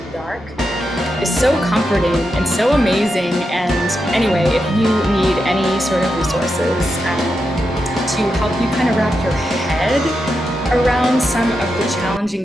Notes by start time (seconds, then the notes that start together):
0.59 A#1 A#2 F3 A#3 A#5, kick, snare, crash
0.81 G5
0.97 D#2 D#3 A#3 D#4 F5, snare, open hi-hat
1.15 A#1 A#2 F3 F5
1.36 F2 F3 C4 F4, kick, snare, open hi-hat
1.56 A#1 A#2 F3 D5
1.76 G2 G3 D4 G4 C5, snare, open hi-hat
1.95 D#2 D#3 A#3 D#4 C5, kick
2.14 F5, muted overdriven electric guitar stroke, muted picked electric bass stroke, kick, snare, open hi-hat
2.33 F2 F3 C4 F4, kick
2.51 F5, muted picked electric bass stroke, muted overdriven electric guitar stroke, snare, open hi-hat
2.71 A#1 A#2 F3 A#3 G5, kick
2.92 F5, snare, open hi-hat
3.31 snare, open hi-hat
3.69 G1 G2 D3 G3 A5, kick, snare, crash
3.90 G5
4.05 C2 C3 F5, snare, open hi-hat
4.09 G3 C4
4.26 G1 G#2 D#3 F5
4.45 D#2 D#3 A#3 D#4, kick, snare, open hi-hat
4.64 G1 G#2 D#3 D#5
4.82 F2 F3 C4 F4 D#5, snare, open hi-hat
5.04 C2 C3 G3 C4, kick
5.23 C2 C3 G3 C4, kick, snare, open hi-hat
5.64 snare, open hi-hat
6.02 snare, open hi-hat
6.19 D#2 D#3 A#3 D#4, kick
6.39 F2 F3 C4 F4, snare, open hi-hat
6.61 snare
6.78 F1 F2 C3, kick, crash
6.82 F3
6.99 F1, ride
7.18 F1, snare, ride
7.37 C2, ride
7.57 F1, kick, ride
7.76 F1 C3 F3, kick, ride
7.80 F2
7.94 C2 F2 C3, snare, ride
7.99 F3
8.14 ride
8.32 F1 F2 C3, kick, ride
8.37 F3
8.53 C2, ride
8.73 D#2, snare, ride
8.93 F1, ride
9.12 F1, kick, ride
9.30 C3 F3, kick, ride
9.35 F2
9.49 F2 C3 F3, snare, ride
9.69 D#2 D#3 A#3, kick, ride
9.73 D#4
9.88 D#2, crash
10.09 D#2, ride
10.27 D#2, snare, ride
10.46 A#1, ride
10.65 D#2 D#3 A#3 D#4, kick, ride
10.83 D#2 A#3 D#4, kick, ride
10.88 D#3
11.04 A#2, snare, ride
11.21 A#1 A#2 F3, kick, ride
11.26 A#3
11.43 A#1, ride
11.61 F1, ride
11.81 G2, snare, ride
11.99 A#1, ride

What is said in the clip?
the dark is so comforting and so amazing. And anyway, if you need any sort of resources um, to help you kind of wrap your head around some of the challenging